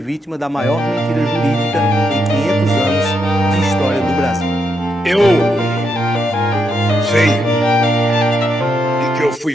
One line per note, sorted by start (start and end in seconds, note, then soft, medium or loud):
0.58 0.92 A#2 soft
0.58 0.76 D5 medium
0.77 1.15 D4 soft
0.77 1.15 A#4 soft
0.77 0.85 G5 soft
0.97 1.31 A#2 soft
0.97 1.05 F5 soft
1.16 1.54 D4 soft
1.16 1.54 A#4 soft
1.26 1.37 A5 medium
1.35 1.69 A#2 soft
1.35 1.55 G5 medium
1.54 1.73 D4 soft
1.54 1.74 A#4 soft
1.54 1.74 F5 medium
1.73 2.07 G#2 soft
1.73 1.91 D4 soft
1.73 1.92 A#4 soft
1.73 1.93 G#5 medium
1.91 2.29 D4 soft
1.91 2.29 A#4 soft
1.91 2.10 G5 medium
2.10 2.45 G#2 soft
2.10 2.18 F5 medium
2.29 2.67 D4 medium
2.29 2.66 A#4 soft
2.29 2.37 D#5 medium
2.49 2.82 G#2 medium
2.49 2.56 D5 medium
2.67 2.86 D4 soft
2.67 2.86 A#4 soft
2.67 2.88 F5 medium
2.86 3.97 G2 medium
2.86 3.22 D#4 soft
2.86 3.21 A#4 medium
2.86 3.04 D#5 medium
3.05 3.13 A5 medium
3.23 3.64 D#4 soft
3.23 3.99 A#4 soft
3.23 3.55 G5 medium
3.53 3.63 A#5 medium
3.62 4.03 D4 soft
3.62 3.73 A5 medium
3.71 3.80 G5 soft
3.81 3.91 F5 medium
3.92 4.01 D#5 soft
4.01 4.97 F2 soft
4.01 4.40 C4 soft
4.01 4.39 A#4 soft
4.01 4.42 G5 medium
4.40 4.79 C4 soft
4.40 4.79 A#4 soft
4.40 4.80 F5 soft
4.80 4.99 C4 soft
4.80 4.99 A4 soft
5.19 5.53 A#2 soft
5.19 5.40 F4 soft
5.19 5.40 A#4 soft
5.19 5.37 D5 medium
5.39 5.60 D4 soft
5.39 5.60 D5 soft
5.39 5.47 G5 medium
5.58 5.91 A#2 soft
5.58 5.79 F4 soft
5.58 5.78 A#4 soft
5.58 5.86 F5 soft
5.77 5.96 D4 soft
5.77 5.95 D5 soft
5.86 5.97 A5 soft
5.95 6.29 A#2 soft
5.95 6.17 F4 soft
5.95 6.16 A#4 soft
5.95 6.17 G5 medium
6.14 6.34 D4 soft
6.14 6.33 D5 soft
6.14 6.35 F5 medium
6.33 6.66 G#2 soft
6.33 6.54 F4 soft
6.33 6.54 A#4 soft
6.33 6.53 G#5 medium
6.52 6.72 D4 soft
6.52 6.72 G#4 soft
6.52 6.70 G5 medium
6.70 7.04 G#2 medium
6.70 6.91 F4 soft
6.70 6.91 A#4 soft
6.70 6.91 F5 medium
6.89 7.08 D4 soft
6.89 7.08 G#4 soft
6.89 7.10 D#5 medium
7.08 7.41 G#2 medium
7.08 7.28 F4 soft
7.08 7.28 A#4 soft
7.08 7.26 D5 medium
7.26 7.45 D4 soft
7.26 7.44 G#4 soft
7.26 7.34 F5 medium
7.45 8.62 A#2 soft
7.45 7.81 D4 soft
7.45 7.80 A#4 medium
7.45 7.63 D5 medium
7.64 7.84 G5 medium
7.83 8.63 D4 medium
7.83 8.62 A#4 soft
7.83 8.11 F5 medium
8.11 8.23 A5 medium
8.21 8.31 G5 medium
8.31 8.35 F5 medium
8.41 8.45 E5 medium
8.50 8.61 D5 soft
8.60 9.37 C3 soft
8.60 9.37 F4 soft
8.60 9.37 A4 soft
8.60 9.37 C5 medium